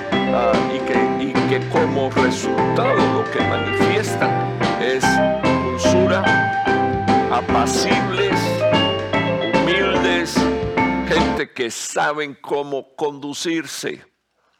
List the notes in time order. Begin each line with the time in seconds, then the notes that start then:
Already playing: D5
0.12 C2 C3 G3 B3 E4 G4 E5, kick, ride
0.27 C5
0.41 C5
0.53 D2 C3 G3 B3 E4 G4, kick, snare, hi-hat pedal, ride
0.79 G3 B3 C4 E4 G4, ride
0.93 E2 C3 G3 B3 E4 G4, kick, ride
1.20 muted upright bass stroke
1.34 B1 C3 G3 B3 C4 E4 G4, kick, snare, hi-hat pedal, ride
1.61 ride
1.76 A1 E3 G3 C4 E4 A4, kick, ride
2.16 G1 E3 G3 C4 E4 A4, kick, snare, hi-hat pedal, ride
2.42 G3 A3 C4 E4 G4, ride
2.58 B1 E3 G3 C4 E4 A4, kick, ride
2.85 D5
2.97 A1 E3 G3 A3 C4 E4 G4 A4, kick, snare, hi-hat pedal, ride
3.25 muted upright bass stroke, ride
3.39 G1 D3 F3 B3 D4 G4 E5, kick, ride
3.54 A#4
3.67 G4
3.79 A1 D3 F3 B3 D4 G4, kick, snare, hi-hat pedal, ride
4.06 G3 B3 D4 F4 G4, ride
4.21 B1 D3 F3 B3 D4 G4, kick
4.61 D2 D3 F3 G3 B3 D4 F4 G4, kick, snare, hi-hat pedal, ride
4.89 ride
5.02 C2 C3 E3 G3 C4 E4 A4 G5, kick, ride
5.17 D#5
5.43 F2 C3 E3 G3 C4 E4 A4 C5, kick, snare, hi-hat pedal, ride
5.84 G2 C3 E3 G3 C4 E4 A4 D#5, kick, ride
6.24 A2 C3 E3 G3 C4 E4 A4 G5, kick, snare, hi-hat pedal, ride
6.52 muted upright bass stroke, ride
6.66 G2 C3 G3 B3 C4 E4 G4 G5, kick, snare, ride
6.93 kick
7.07 F2 C3 G3 B3 C4 E4 G4 A4, kick, snare, hi-hat pedal, ride
7.34 ride
7.48 E2 C3 G3 B3 E4 G4, kick, ride
7.75 G3 B3 C4 E4 G4, snare
7.90 B1 C3 G3 B3 E4 G4, kick, snare, hi-hat pedal, ride
8.17 A#4, ride
8.30 A1 E3 G3 C#4 E4 A4, kick, ride
8.45 C5
8.58 D#5, ride
8.72 G1 E3 G3 A3 C#4 E4 G4 A4 C#5, kick, snare, hi-hat pedal, ride
8.99 ride
9.13 A1 E3 G3 C#4 E4 A4 E5, kick, ride
9.27 C5
9.39 E5, muted upright bass stroke
9.53 C#2 E3 G3 C#4 E4 A4 C5, kick, snare, hi-hat pedal, ride
9.68 C#5
9.80 A3 C4 D4 F4 B4
9.94 D2 D3 F3 C4 D4 A4, kick, ride
10.36 C#2 D3 F3 A3 C4 D4 F4 A4, kick, snare, hi-hat pedal, ride
10.63 muted upright bass stroke, kick
10.77 C2 D3 F3 C4 D4 A4, kick, ride
11.16 D2 D3 F3 A3 C4 D4 F4 A4, kick, snare, hi-hat pedal, ride